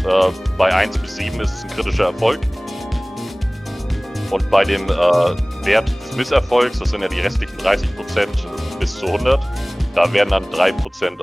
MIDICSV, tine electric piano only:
0, 0, Header, 1, 2, 480
1, 0, Start_track
1, 0, Tempo, 491803
1, 1410, Time_signature, 4, 2, 24, 8
1, 10587, End_track
2, 0, Start_track
2, 0, Title_t, "Tine electric piano"
2, 0, Program_c, 0, 4
2, 91, Note_on_c, 0, 56, 96
2, 95, Note_on_c, 0, 60, 83
2, 98, Note_on_c, 0, 63, 86
2, 100, Note_on_c, 0, 67, 103
2, 544, Note_off_c, 0, 56, 0
2, 546, Note_off_c, 0, 60, 0
2, 548, Note_off_c, 0, 63, 0
2, 549, Note_off_c, 0, 67, 0
2, 570, Note_on_c, 0, 56, 89
2, 573, Note_on_c, 0, 60, 80
2, 578, Note_on_c, 0, 63, 80
2, 581, Note_on_c, 0, 67, 95
2, 789, Note_off_c, 0, 56, 0
2, 790, Note_off_c, 0, 60, 0
2, 793, Note_off_c, 0, 63, 0
2, 794, Note_off_c, 0, 67, 0
2, 811, Note_on_c, 0, 56, 86
2, 817, Note_on_c, 0, 60, 82
2, 819, Note_on_c, 0, 63, 82
2, 821, Note_on_c, 0, 67, 96
2, 1024, Note_off_c, 0, 56, 0
2, 1027, Note_off_c, 0, 60, 0
2, 1028, Note_off_c, 0, 63, 0
2, 1029, Note_off_c, 0, 67, 0
2, 1055, Note_on_c, 0, 56, 76
2, 1055, Note_on_c, 0, 60, 72
2, 1060, Note_on_c, 0, 63, 70
2, 1063, Note_on_c, 0, 68, 87
2, 1395, Note_off_c, 0, 56, 0
2, 1395, Note_off_c, 0, 60, 0
2, 1398, Note_off_c, 0, 63, 0
2, 1399, Note_off_c, 0, 68, 0
2, 1643, Note_on_c, 0, 56, 94
2, 1649, Note_on_c, 0, 60, 88
2, 1650, Note_on_c, 0, 62, 86
2, 1654, Note_on_c, 0, 65, 105
2, 1985, Note_off_c, 0, 56, 0
2, 1988, Note_off_c, 0, 60, 0
2, 1988, Note_off_c, 0, 62, 0
2, 1990, Note_off_c, 0, 65, 0
2, 2015, Note_on_c, 0, 56, 93
2, 2018, Note_on_c, 0, 60, 88
2, 2021, Note_on_c, 0, 62, 85
2, 2026, Note_on_c, 0, 65, 105
2, 2467, Note_off_c, 0, 56, 0
2, 2468, Note_off_c, 0, 60, 0
2, 2469, Note_off_c, 0, 62, 0
2, 2472, Note_off_c, 0, 65, 0
2, 2494, Note_on_c, 0, 56, 92
2, 2498, Note_on_c, 0, 60, 82
2, 2502, Note_on_c, 0, 62, 83
2, 2504, Note_on_c, 0, 65, 102
2, 2711, Note_off_c, 0, 56, 0
2, 2713, Note_off_c, 0, 60, 0
2, 2715, Note_off_c, 0, 62, 0
2, 2716, Note_off_c, 0, 65, 0
2, 2730, Note_on_c, 0, 56, 89
2, 2733, Note_on_c, 0, 60, 80
2, 2737, Note_on_c, 0, 62, 82
2, 2740, Note_on_c, 0, 65, 98
2, 2944, Note_off_c, 0, 56, 0
2, 2946, Note_off_c, 0, 60, 0
2, 2947, Note_off_c, 0, 62, 0
2, 2949, Note_off_c, 0, 65, 0
2, 2975, Note_on_c, 0, 56, 78
2, 2979, Note_on_c, 0, 60, 72
2, 2983, Note_on_c, 0, 62, 72
2, 2985, Note_on_c, 0, 67, 87
2, 3315, Note_off_c, 0, 56, 0
2, 3317, Note_off_c, 0, 60, 0
2, 3319, Note_off_c, 0, 62, 0
2, 3320, Note_off_c, 0, 67, 0
2, 3569, Note_on_c, 0, 58, 97
2, 3571, Note_on_c, 0, 60, 87
2, 3574, Note_on_c, 0, 63, 88
2, 3578, Note_on_c, 0, 67, 102
2, 3908, Note_off_c, 0, 58, 0
2, 3909, Note_off_c, 0, 60, 0
2, 3910, Note_off_c, 0, 63, 0
2, 3912, Note_off_c, 0, 67, 0
2, 3934, Note_on_c, 0, 58, 96
2, 3936, Note_on_c, 0, 60, 88
2, 3942, Note_on_c, 0, 63, 87
2, 3944, Note_on_c, 0, 67, 103
2, 4386, Note_off_c, 0, 58, 0
2, 4387, Note_off_c, 0, 60, 0
2, 4390, Note_off_c, 0, 63, 0
2, 4391, Note_off_c, 0, 67, 0
2, 4418, Note_on_c, 0, 58, 92
2, 4419, Note_on_c, 0, 60, 84
2, 4423, Note_on_c, 0, 63, 83
2, 4426, Note_on_c, 0, 67, 97
2, 4633, Note_off_c, 0, 58, 0
2, 4633, Note_off_c, 0, 60, 0
2, 4636, Note_off_c, 0, 63, 0
2, 4637, Note_off_c, 0, 67, 0
2, 4655, Note_on_c, 0, 58, 88
2, 4659, Note_on_c, 0, 60, 80
2, 4664, Note_on_c, 0, 63, 80
2, 4665, Note_on_c, 0, 67, 99
2, 4866, Note_off_c, 0, 58, 0
2, 4868, Note_off_c, 0, 60, 0
2, 4871, Note_off_c, 0, 63, 0
2, 4872, Note_off_c, 0, 67, 0
2, 4892, Note_on_c, 0, 58, 78
2, 4899, Note_on_c, 0, 62, 69
2, 4905, Note_on_c, 0, 63, 73
2, 4911, Note_on_c, 0, 70, 85
2, 5460, Note_off_c, 0, 58, 0
2, 5464, Note_off_c, 0, 62, 0
2, 5467, Note_off_c, 0, 63, 0
2, 5470, Note_off_c, 0, 70, 0
2, 5485, Note_on_c, 0, 58, 94
2, 5489, Note_on_c, 0, 62, 87
2, 5492, Note_on_c, 0, 63, 84
2, 5496, Note_on_c, 0, 67, 105
2, 5826, Note_off_c, 0, 58, 0
2, 5828, Note_off_c, 0, 62, 0
2, 5829, Note_off_c, 0, 63, 0
2, 5831, Note_off_c, 0, 67, 0
2, 5856, Note_on_c, 0, 58, 93
2, 5858, Note_on_c, 0, 62, 85
2, 5862, Note_on_c, 0, 63, 86
2, 5865, Note_on_c, 0, 67, 103
2, 6307, Note_off_c, 0, 58, 0
2, 6308, Note_off_c, 0, 62, 0
2, 6310, Note_off_c, 0, 63, 0
2, 6311, Note_off_c, 0, 67, 0
2, 6334, Note_on_c, 0, 58, 91
2, 6340, Note_on_c, 0, 62, 83
2, 6342, Note_on_c, 0, 63, 82
2, 6345, Note_on_c, 0, 67, 97
2, 6551, Note_off_c, 0, 58, 0
2, 6554, Note_off_c, 0, 62, 0
2, 6555, Note_off_c, 0, 63, 0
2, 6556, Note_off_c, 0, 67, 0
2, 6813, Note_on_c, 0, 58, 98
2, 6816, Note_on_c, 0, 62, 86
2, 6820, Note_on_c, 0, 63, 89
2, 6821, Note_on_c, 0, 70, 106
2, 7154, Note_off_c, 0, 58, 0
2, 7156, Note_off_c, 0, 62, 0
2, 7157, Note_off_c, 0, 63, 0
2, 7158, Note_off_c, 0, 70, 0
2, 7410, Note_on_c, 0, 56, 94
2, 7414, Note_on_c, 0, 60, 89
2, 7415, Note_on_c, 0, 63, 86
2, 7418, Note_on_c, 0, 67, 104
2, 7748, Note_off_c, 0, 56, 0
2, 7750, Note_off_c, 0, 60, 0
2, 7751, Note_off_c, 0, 63, 0
2, 7752, Note_off_c, 0, 67, 0
2, 7775, Note_on_c, 0, 56, 96
2, 7780, Note_on_c, 0, 60, 85
2, 7782, Note_on_c, 0, 63, 83
2, 7784, Note_on_c, 0, 67, 103
2, 8226, Note_off_c, 0, 56, 0
2, 8229, Note_off_c, 0, 60, 0
2, 8230, Note_off_c, 0, 63, 0
2, 8231, Note_off_c, 0, 67, 0
2, 8257, Note_on_c, 0, 56, 92
2, 8259, Note_on_c, 0, 60, 83
2, 8261, Note_on_c, 0, 63, 83
2, 8265, Note_on_c, 0, 67, 101
2, 8472, Note_off_c, 0, 56, 0
2, 8473, Note_off_c, 0, 60, 0
2, 8474, Note_off_c, 0, 63, 0
2, 8476, Note_off_c, 0, 67, 0
2, 8494, Note_on_c, 0, 56, 89
2, 8498, Note_on_c, 0, 60, 80
2, 8501, Note_on_c, 0, 63, 83
2, 8504, Note_on_c, 0, 67, 96
2, 8706, Note_off_c, 0, 56, 0
2, 8708, Note_off_c, 0, 60, 0
2, 8709, Note_off_c, 0, 63, 0
2, 8711, Note_off_c, 0, 67, 0
2, 8734, Note_on_c, 0, 56, 76
2, 8737, Note_on_c, 0, 60, 72
2, 8739, Note_on_c, 0, 63, 73
2, 8744, Note_on_c, 0, 68, 88
2, 9075, Note_off_c, 0, 56, 0
2, 9076, Note_off_c, 0, 60, 0
2, 9077, Note_off_c, 0, 63, 0
2, 9079, Note_off_c, 0, 68, 0
2, 9324, Note_on_c, 0, 56, 97
2, 9327, Note_on_c, 0, 60, 89
2, 9330, Note_on_c, 0, 62, 86
2, 9335, Note_on_c, 0, 65, 107
2, 9665, Note_off_c, 0, 56, 0
2, 9667, Note_off_c, 0, 60, 0
2, 9668, Note_off_c, 0, 62, 0
2, 9671, Note_off_c, 0, 65, 0
2, 9693, Note_on_c, 0, 56, 94
2, 9696, Note_on_c, 0, 60, 86
2, 9700, Note_on_c, 0, 62, 86
2, 9702, Note_on_c, 0, 65, 103
2, 10146, Note_off_c, 0, 56, 0
2, 10147, Note_off_c, 0, 60, 0
2, 10149, Note_off_c, 0, 62, 0
2, 10150, Note_off_c, 0, 65, 0
2, 10172, Note_on_c, 0, 56, 90
2, 10176, Note_on_c, 0, 60, 81
2, 10178, Note_on_c, 0, 62, 81
2, 10182, Note_on_c, 0, 65, 100
2, 10390, Note_off_c, 0, 56, 0
2, 10392, Note_off_c, 0, 60, 0
2, 10393, Note_off_c, 0, 62, 0
2, 10395, Note_off_c, 0, 65, 0
2, 10413, Note_on_c, 0, 56, 91
2, 10416, Note_on_c, 0, 60, 80
2, 10420, Note_on_c, 0, 62, 84
2, 10423, Note_on_c, 0, 65, 98
2, 10587, Note_off_c, 0, 56, 0
2, 10587, Note_off_c, 0, 60, 0
2, 10587, Note_off_c, 0, 62, 0
2, 10587, Note_off_c, 0, 65, 0
2, 10587, End_track
0, 0, End_of_file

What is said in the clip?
äh, bei 1 bis 7 ist es ein kritischer Erfolg. Und bei dem äh, Wert des Misserfolgs, das sind ja die restlichen 30% bis zu 100, da werden dann 3%,